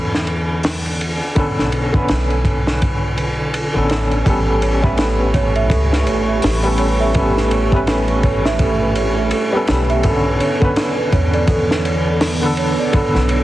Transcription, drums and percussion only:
0.15 snare
0.27 ride
0.63 snare, open hi-hat
0.86 ride
1.01 ride
1.36 kick, ride
1.59 snare
1.72 ride
1.94 kick
2.08 snare, ride
2.30 ride
2.45 kick, ride
2.67 snare
2.82 kick, ride
3.18 ride
3.54 ride
3.90 snare, ride
4.11 ride
4.26 kick, ride
4.62 ride
4.84 kick
4.97 snare, ride
5.34 kick, ride
5.55 ride
5.70 kick, ride
5.93 snare
6.07 ride
6.42 snare, open hi-hat
6.64 ride
6.78 ride
7.14 kick, ride
7.37 snare
7.51 ride
7.72 kick
7.87 snare, ride
8.08 ride
8.23 kick, ride
8.45 snare
8.59 kick, ride
8.95 ride
9.31 ride
9.67 snare, ride
9.90 ride
10.03 kick, ride
10.40 ride
10.62 kick
10.76 snare, ride
11.12 kick, ride
11.33 ride
11.47 kick, ride
11.71 snare
11.85 ride
12.21 snare, open hi-hat
12.43 ride
12.57 ride
12.93 kick, ride
13.15 snare
13.29 ride

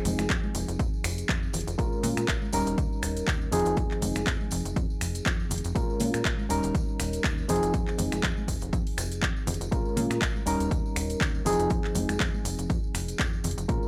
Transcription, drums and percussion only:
0.05 open hi-hat, tambourine, high conga, low conga, shaker
0.19 finger snap, closed hi-hat, tambourine, high conga, shaker
0.30 kick, clap, closed hi-hat, shaker
0.43 tambourine, high conga
0.55 open hi-hat, tambourine, shaker
0.68 closed hi-hat, tambourine, shaker
0.79 kick, closed hi-hat, tambourine, shaker
0.93 tambourine
1.04 finger snap, open hi-hat, tambourine, shaker
1.18 closed hi-hat, tambourine, shaker
1.29 kick, clap, closed hi-hat, tambourine, shaker
1.43 tambourine
1.53 open hi-hat, tambourine, low conga, shaker
1.61 closed hi-hat
1.68 closed hi-hat, tambourine, shaker
1.79 kick, closed hi-hat, tambourine, shaker
1.92 tambourine
2.04 open hi-hat, tambourine, high conga, low conga, shaker
2.17 finger snap, closed hi-hat, tambourine, high conga, shaker
2.28 kick, clap, closed hi-hat, tambourine, shaker
2.42 tambourine, high conga
2.52 open hi-hat, tambourine, shaker
2.67 closed hi-hat, tambourine, shaker
2.78 kick, closed hi-hat, tambourine, shaker
2.93 tambourine
3.03 finger snap, open hi-hat, tambourine, shaker
3.17 closed hi-hat, tambourine, shaker
3.27 kick, clap, closed hi-hat, tambourine, shaker
3.41 tambourine
3.52 open hi-hat, tambourine, low conga, shaker
3.59 closed hi-hat
3.65 closed hi-hat, tambourine, shaker
3.77 kick, closed hi-hat, tambourine, shaker
3.91 clap, tambourine
4.01 open hi-hat, tambourine, high conga, low conga, shaker
4.15 finger snap, closed hi-hat, tambourine, high conga, shaker
4.26 kick, clap, closed hi-hat, tambourine, shaker
4.41 tambourine, high conga
4.51 open hi-hat, tambourine, shaker
4.65 closed hi-hat, tambourine, shaker
4.76 kick, closed hi-hat, tambourine, shaker
4.90 tambourine
5.01 finger snap, open hi-hat, tambourine, shaker
5.15 closed hi-hat, tambourine, shaker
5.25 kick, clap, closed hi-hat, tambourine, shaker
5.40 tambourine
5.50 open hi-hat, tambourine, low conga, shaker
5.58 closed hi-hat
5.64 closed hi-hat, tambourine, shaker
5.75 kick, closed hi-hat, tambourine, shaker
5.90 tambourine
6.00 open hi-hat, tambourine, high conga, low conga, shaker
6.14 finger snap, closed hi-hat, tambourine, high conga, shaker
6.25 kick, clap, closed hi-hat, tambourine, shaker
6.38 tambourine, high conga
6.50 open hi-hat, tambourine, shaker
6.63 closed hi-hat, tambourine, shaker
6.75 kick, closed hi-hat, tambourine, shaker
6.88 tambourine
6.99 finger snap, open hi-hat, tambourine, shaker
7.13 closed hi-hat, tambourine, shaker
7.24 kick, clap, closed hi-hat, tambourine, shaker
7.38 tambourine
7.49 open hi-hat, tambourine, low conga, shaker
7.56 closed hi-hat
7.63 closed hi-hat, tambourine, shaker
7.74 kick, closed hi-hat, tambourine, shaker
7.88 clap, tambourine
7.99 open hi-hat, tambourine, high conga, low conga, shaker
8.12 finger snap, closed hi-hat, tambourine, high conga, shaker
8.23 kick, clap, closed hi-hat, tambourine, shaker
8.37 tambourine, high conga
8.48 kick, open hi-hat, tambourine, shaker
8.61 closed hi-hat, tambourine, shaker
8.73 kick, closed hi-hat, tambourine, shaker
8.86 open hi-hat, tambourine
8.98 finger snap, open hi-hat, tambourine, shaker
9.12 closed hi-hat, tambourine, shaker
9.22 kick, clap, closed hi-hat, tambourine, shaker
9.36 tambourine
9.47 open hi-hat, tambourine, low conga, shaker
9.54 closed hi-hat
9.61 closed hi-hat, tambourine, shaker
9.72 kick, closed hi-hat, tambourine, shaker
9.85 tambourine
9.97 open hi-hat, tambourine, high conga, low conga, shaker
10.11 finger snap, closed hi-hat, tambourine, high conga, shaker
10.22 kick, clap, closed hi-hat, tambourine, shaker
10.36 tambourine, high conga
10.47 open hi-hat, tambourine, shaker
10.60 closed hi-hat, tambourine, shaker
10.71 kick, closed hi-hat, tambourine, shaker
10.86 tambourine
10.96 finger snap, open hi-hat, tambourine, shaker
11.10 closed hi-hat, tambourine, shaker
11.21 kick, clap, closed hi-hat, tambourine, shaker
11.35 tambourine
11.46 open hi-hat, tambourine, low conga, shaker
11.53 closed hi-hat
11.59 closed hi-hat, tambourine, shaker
11.70 kick, closed hi-hat, tambourine, shaker
11.84 clap, tambourine
11.95 open hi-hat, tambourine, high conga, low conga, shaker
12.09 finger snap, closed hi-hat, tambourine, high conga, shaker
12.20 kick, clap, closed hi-hat, tambourine, shaker
12.34 tambourine, high conga
12.45 open hi-hat, tambourine, shaker
12.59 closed hi-hat, tambourine, shaker
12.70 kick, closed hi-hat, tambourine, shaker
12.84 tambourine
12.95 finger snap, open hi-hat, tambourine, shaker
13.08 closed hi-hat, tambourine, shaker
13.19 kick, clap, closed hi-hat, tambourine, shaker
13.33 tambourine
13.44 open hi-hat, tambourine, low conga, shaker
13.51 closed hi-hat
13.58 closed hi-hat, tambourine, shaker
13.69 kick, closed hi-hat, tambourine, shaker
13.83 tambourine

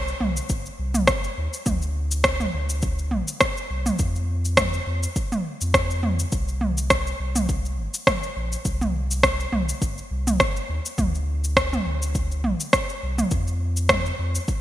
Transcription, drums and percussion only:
0.08 shaker
0.21 mid tom
0.37 shaker
0.49 kick, shaker
0.66 shaker
0.94 mid tom, shaker
1.07 kick, cross-stick, shaker
1.24 shaker
1.53 shaker
1.66 kick, mid tom, shaker
1.82 shaker
2.11 shaker
2.24 kick, cross-stick, shaker
2.40 mid tom, shaker
2.70 shaker
2.82 kick, shaker
2.99 shaker
3.11 mid tom
3.28 shaker
3.41 kick, cross-stick, shaker
3.57 shaker
3.86 mid tom, shaker
3.99 kick, shaker
4.16 shaker
4.45 shaker
4.57 kick, cross-stick, mid tom, shaker
4.74 shaker
5.03 shaker
5.16 kick, shaker
5.32 mid tom, shaker
5.61 shaker
5.74 kick, cross-stick, shaker
5.91 shaker
6.03 mid tom
6.19 shaker
6.32 kick, shaker
6.48 shaker
6.61 mid tom
6.78 shaker
6.90 kick, cross-stick, shaker
7.07 shaker
7.36 mid tom, shaker
7.49 kick, shaker
7.65 shaker
7.94 shaker
8.07 kick, cross-stick, mid tom, shaker
8.23 shaker
8.52 shaker
8.65 kick, shaker
8.81 mid tom, shaker
9.11 shaker
9.23 kick, cross-stick, shaker
9.40 shaker
9.53 mid tom
9.69 shaker
9.82 kick, shaker
9.98 shaker
10.27 mid tom, shaker
10.40 kick, cross-stick, shaker
10.56 shaker
10.86 shaker
10.98 kick, mid tom, shaker
11.15 shaker
11.44 shaker
11.57 kick, cross-stick, shaker
11.73 mid tom, shaker
12.02 shaker
12.15 kick, shaker
12.31 shaker
12.44 mid tom
12.60 shaker
12.73 kick, cross-stick, shaker
12.89 shaker
13.18 mid tom, shaker
13.31 kick, shaker
13.48 shaker
13.77 shaker
13.89 kick, cross-stick, mid tom, shaker
14.06 shaker
14.35 shaker
14.48 kick, shaker

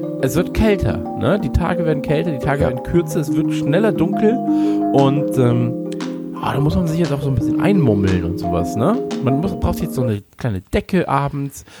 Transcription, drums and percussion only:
4.99 clap
6.01 clap
6.88 clap
7.05 clap
8.08 clap
8.43 clap
8.95 clap
9.12 clap

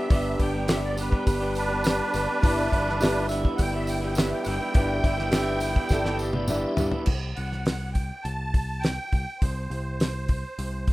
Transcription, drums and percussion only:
0.10 kick, open hi-hat, tambourine
0.39 kick, open hi-hat
0.68 snare, open hi-hat, tambourine
0.97 open hi-hat, tambourine
1.12 kick
1.27 kick, open hi-hat, tambourine
1.55 open hi-hat, tambourine
1.84 snare, open hi-hat, tambourine
2.14 open hi-hat, tambourine
2.42 kick, open hi-hat, tambourine
2.72 kick, open hi-hat
2.89 snare
3.01 snare, open hi-hat, tambourine
3.29 open hi-hat, tambourine
3.45 kick
3.58 kick, open hi-hat, tambourine
3.87 open hi-hat, tambourine
4.15 snare, open hi-hat, tambourine
4.44 open hi-hat, tambourine
4.74 kick, open hi-hat
5.04 kick, open hi-hat
5.19 snare
5.32 snare, open hi-hat, tambourine
5.60 open hi-hat, tambourine
5.76 kick
5.89 kick, snare, tambourine
6.05 snare
6.19 tambourine
6.33 high tom
6.48 mid tom, tambourine
6.77 floor tom, tambourine
6.92 floor tom
7.06 kick, crash
7.37 open hi-hat
7.52 snare
7.66 snare, open hi-hat
7.95 kick, open hi-hat
8.25 open hi-hat
8.54 kick, open hi-hat
8.84 snare, open hi-hat
9.12 kick, open hi-hat
9.42 kick, open hi-hat
9.71 open hi-hat
10.00 snare, open hi-hat
10.28 kick, open hi-hat
10.59 open hi-hat
10.87 kick, open hi-hat

